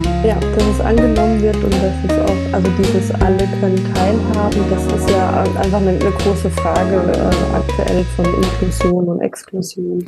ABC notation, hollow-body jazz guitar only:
X:1
M:4/4
L:1/8
Q:"Swing" 1/4=107
K:C#dor
V:1 name="Hollow-body jazz guitar"
[^E,^E] [G,G] [^B,^B] [Dd] [E^e] [G,G] [B,B] [Dd] | [Cc] [_C_c] [A,A] [=G,=G]4- [G,G] | z2 c B2 c2 c | e z c B2 c2 c |]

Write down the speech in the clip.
Ja, dass es angenommen wird und dass es auch, also dieses alle können teilhaben, das ist ja einfach eine, eine große Frage äh, aktuell von Inklusion und Exklusion.